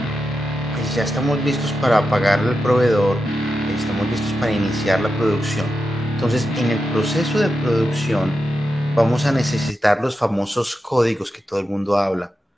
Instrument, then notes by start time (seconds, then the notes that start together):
distorted electric guitar
0.03 D2 A2 D3
3.26 D2 A2 D3
6.51 D2 A2 D3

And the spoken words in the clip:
pues ya estamos listos para pagarle al proveedor, estamos listos para iniciar la producción. Entonces, en el proceso de producción vamos a necesitar los famosos códigos que todo el mundo habla,